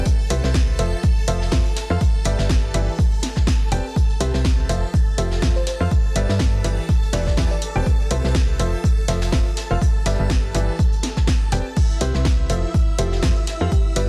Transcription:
Already playing: A4 A5
0.05 kick, closed hi-hat
0.19 closed hi-hat
0.30 C2 C4 G4 B4 C5 E5, closed hi-hat, open hi-hat
0.44 C2 C4 G4 B4 C5 E5, snare
0.54 kick, snare, closed hi-hat
0.79 F1 F3 F4 A4 C5 E5, closed hi-hat, open hi-hat
1.03 kick, closed hi-hat
1.28 F1 F3 F4 A4 C5 E5, closed hi-hat, open hi-hat
1.42 snare
1.52 F2 F3 F4 A4 C5 E5, kick, snare, closed hi-hat
1.65 closed hi-hat
1.76 snare, closed hi-hat, open hi-hat
1.90 F2 F4 A4 C5 F5
2.01 kick, closed hi-hat
2.24 G1 G3 G4 B4 D5 E5, closed hi-hat, open hi-hat
2.39 G1 G3 G4 B4 D5 E5, snare
2.49 kick, snare, closed hi-hat
2.74 G1 E3 G4 B4 D5 E5, closed hi-hat, open hi-hat
2.99 kick, closed hi-hat
3.11 closed hi-hat
3.23 snare, closed hi-hat, open hi-hat
3.36 kick, snare
3.47 kick, snare, closed hi-hat
3.72 E1 C4 G4 B4 D5 G5, closed hi-hat, open hi-hat
3.96 A4 A5, kick, closed hi-hat
4.10 closed hi-hat
4.20 C2 C4 G4 B4 C5 E5, closed hi-hat, open hi-hat
4.34 C2 C4 G4 B4 C5 E5, snare
4.45 kick, snare, closed hi-hat
4.69 F1 F3 F4 A4 C5 E5, closed hi-hat, open hi-hat
4.94 kick, closed hi-hat
5.18 F1 F3 F4 G4 A4 C5 E5, closed hi-hat, open hi-hat
5.31 G4, snare
5.42 F2 F3 F4 A4 C5 E5, kick, snare, closed hi-hat
5.56 C5, closed hi-hat
5.67 C5, snare, closed hi-hat, open hi-hat
5.80 F2 F4 A4 C5 F5
5.91 kick, closed hi-hat
6.16 G1 G3 G4 B4 D5 E5, closed hi-hat, open hi-hat
6.29 G2 G3 G4 B4 D5 E5, snare
6.39 kick, snare, closed hi-hat
6.64 G1 E3 G4 B4 D5 E5, closed hi-hat, open hi-hat
6.89 kick, closed hi-hat
7.03 closed hi-hat
7.13 E1 E3 G4 B4 D5 E5, snare, closed hi-hat, open hi-hat
7.27 D5, kick, snare
7.37 E2 E3 G4 B4 D5 E5, kick, snare, closed hi-hat
7.51 D5
7.62 closed hi-hat, open hi-hat
7.76 E1 C4 G4 B4 D5 G5
7.86 kick, closed hi-hat
8.00 closed hi-hat
8.11 C2 C4 G4 B4 C5 E5, closed hi-hat, open hi-hat
8.24 C2 C4 G4 B4 C5 E5, snare
8.34 kick, snare, closed hi-hat
8.60 F1 F3 F4 A4 C5 E5, closed hi-hat, open hi-hat
8.84 kick, closed hi-hat
9.08 F1 F3 F4 A4 C5 E5, snare, closed hi-hat, open hi-hat
9.22 snare, closed hi-hat
9.32 F1 F3 F4 A4 C5 E5, kick, snare, closed hi-hat
9.47 closed hi-hat
9.57 snare, closed hi-hat, open hi-hat
9.71 F1 F4 A4 C5 F5
9.82 kick, closed hi-hat
10.06 G1 G3 G4 B4 D5 E5, snare, closed hi-hat, open hi-hat
10.19 G1 G3 G4 B4 D5 E5
10.30 kick, snare, closed hi-hat
10.55 G1 E3 G4 B4 D5 E5, closed hi-hat, open hi-hat
10.79 kick, closed hi-hat
10.92 closed hi-hat
11.03 snare, closed hi-hat, open hi-hat
11.17 kick, snare
11.27 kick, snare, closed hi-hat
11.52 E1 C4 G4 B4 D5 G5, snare, closed hi-hat, open hi-hat
11.77 E4 E5, kick, closed hi-hat, crash
11.90 closed hi-hat
12.01 C2 C4 G4 B4 C5 E5, closed hi-hat, open hi-hat
12.14 C2 C4 G4 B4 C5 E5, snare
12.25 kick, snare, closed hi-hat
12.49 F1 F3 F4 A4 C5 E5, closed hi-hat, open hi-hat
12.74 kick, closed hi-hat
12.98 F1 F3 F4 G4 A4 C5 E5, closed hi-hat, open hi-hat
13.12 G4, snare
13.23 F2 F3 F4 A4 C5 E5, kick, snare, closed hi-hat
13.36 closed hi-hat
13.47 snare, closed hi-hat, open hi-hat
13.61 F2 F4 G4 A4 C5 F5
13.72 G4, kick, closed hi-hat
13.96 G1 G3 G4 B4 D5 E5, closed hi-hat, open hi-hat

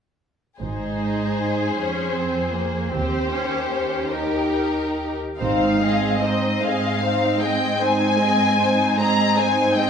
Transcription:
0.60 G#1 G#2 D#4 G#4 C5
1.76 F2 C#4
2.15 C4
2.53 A#3
2.92 D#2 C4 G4 C5
3.33 C#4
3.72 C#4
4.10 D#4 G4 A#4
5.39 G#1 G#2 C4 D#4 C5 F5
5.81 G#3 C4 G#4 D#5
6.22 C4 D#4 C5 D#5
6.61 G#2 G#3 C4 G#4 D#5 F5
7.01 C4 D#4 C5
7.40 G#3 C4 G#4 D#5 G5
7.80 G#2 C4 D#4 C5 G#5
8.19 G#3 C4 G#4 D#5
8.58 C4 D#4 C5
8.98 G#2 G#3 C4 G#4 D#5 A#5
9.37 C4 D#4 C5 G#5
9.75 G#3 C4 G#4 D#5 G5

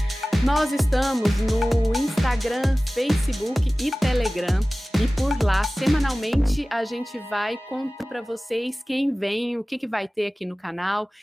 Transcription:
Already playing: G#4 D#5 B5
0.00 closed hi-hat
0.10 open hi-hat, shekere
0.22 closed hi-hat, high woodblock, shekere
0.33 kick, snare, closed hi-hat, shekere
0.46 closed hi-hat
0.56 open hi-hat, high woodblock, shekere
0.69 closed hi-hat, shekere
0.79 kick, closed hi-hat, shekere
0.93 closed hi-hat, shekere
1.02 open hi-hat, shekere
1.16 closed hi-hat, shekere
1.25 kick, snare, closed hi-hat, shekere
1.38 closed hi-hat, shekere
1.48 kick, open hi-hat, shekere
1.62 closed hi-hat, high woodblock, shekere
1.71 kick, closed hi-hat, shekere
1.85 closed hi-hat
1.95 open hi-hat, high woodblock, shekere
2.08 snare, closed hi-hat, shekere
2.17 kick, snare, closed hi-hat, shekere
2.31 closed hi-hat, shekere
2.41 open hi-hat, shekere
2.54 closed hi-hat, shekere
2.64 kick, closed hi-hat, shekere
2.77 closed hi-hat, shekere
2.87 open hi-hat, shekere
3.00 closed hi-hat, shekere
3.10 kick, snare, closed hi-hat, shekere
3.23 closed hi-hat, shekere
3.33 open hi-hat, shekere
3.46 closed hi-hat, shekere
3.56 kick, closed hi-hat, shekere
3.69 closed hi-hat
3.79 open hi-hat, shekere
3.92 closed hi-hat, high woodblock, shekere
4.02 kick, snare, closed hi-hat, shekere
4.16 closed hi-hat
4.25 open hi-hat, high woodblock, shekere
4.38 closed hi-hat, shekere
4.48 kick, closed hi-hat, shekere
4.62 closed hi-hat, shekere
4.71 open hi-hat, shekere
4.85 closed hi-hat, shekere
4.94 kick, snare, closed hi-hat, shekere
5.08 closed hi-hat, shekere
5.18 kick, open hi-hat, shekere
5.31 closed hi-hat, high woodblock, shekere
5.41 kick, closed hi-hat, shekere
5.54 closed hi-hat, shekere
5.63 open hi-hat, high woodblock, shekere
5.77 snare, closed hi-hat, shekere
5.86 kick, snare, closed hi-hat, shekere
6.00 closed hi-hat, shekere
6.10 open hi-hat, shekere
6.23 closed hi-hat, shekere
6.33 G#1 G#4, kick
6.41 D#5
6.48 A#5
6.54 B5

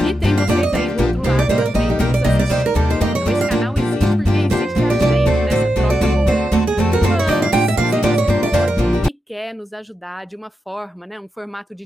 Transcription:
Already playing: D2
0.23 G2 D3 F3 A#3 D4 G4
0.38 F5
0.48 F2 D3 F3 A#3 D4 G4 D5
0.63 D#5
0.73 D2 D3 F3 A#3 D4 G4 F5
0.88 A#3 D4 G4
0.98 A#1 D3 F3 A#3 D4 G4
1.23 C2 C3 G3 A#3 D#4 G4 C5
1.39 D5
1.49 A1 C3 G3 A#3 D#4 G4 C5
1.58 A#4
1.66 D5
1.74 A#1 C3 G3 A#3 D#4 G4 D#5
1.89 A#3 D#4 G4
1.99 B1 C3 G3 A#3 D#4 G4 A#4
2.14 D5
2.24 C2 C3 G3 A#3 D#4 G4 D#5
2.39 D5
2.49 D2 C3 G3 A#3 D#4 G4 C5
2.66 A#4
2.75 D#2 C3 G3 A#3 D#4 G4 A4
2.89 A#3 D#4 G4 C5
3.00 F2 C3 G3 A#3 D#4 G4 D#5
3.15 C#5
3.26 G2 D3 F3 A#3 D4 G4 D5
3.41 F5
3.50 A2 D3 F3 A#3 D4 G4
3.76 A#2 D3 F3 A#3 D4 G4
3.91 A#3 D4 G4
4.01 G#2 D3 F3 A#3 D4 G4
4.25 G2 D3 F3 A#3 D4 G4
4.51 F2 D3 F3 A#3 D4 G4 C5
4.76 A#1 D3 F3 A#3 D4 G4
4.90 A#3 D4 G4 D5
5.01 C2 D3 F3 A#3 D4 G4 D5
5.25 D2 D3 A3 C4 F#4 A4 C5
5.51 A1 D3 A3 C4 F#4 A4 C5
5.76 C2 D3 A3 C4 F#4 A4
5.90 C4 F#4 A4 D5
6.01 C#2 D3 A3 C4 F#4 A4 D5
6.26 D2 D3 A3 C4 F#4 A4 C5
6.51 D#2 D3 A3 C4 F#4 A4
6.67 G#4
6.77 F2 D3 A3 C4 F#4 A4
6.92 C4 F#4 A4 A#4
7.01 F#2 D3 A3 C4 F#4 A4 C5
7.19 C#5
7.27 G2 D3 F3 A#3 D4 G4 D5
7.42 F5
7.52 A2 D3 F3 A#3 D4 G4 G5
7.68 E5
7.77 A#2 D3 F3 A#3 D4 G4 F5
7.92 A#3 D4 G4 D#5
8.02 A2 D3 F3 A#3 D4 G4 D5
8.18 C#5
8.28 G2 D3 F3 A#3 D4 G4 C5
8.42 D5, muted upright bass stroke
8.52 F2 D3 F3 A#3 D4 G4 C5
8.68 A#4
8.77 A#1 D3 F3 A#3 D4 G4
8.93 A#3 D4 G4
9.03 A1 D3 F3 A#3 D4 G4

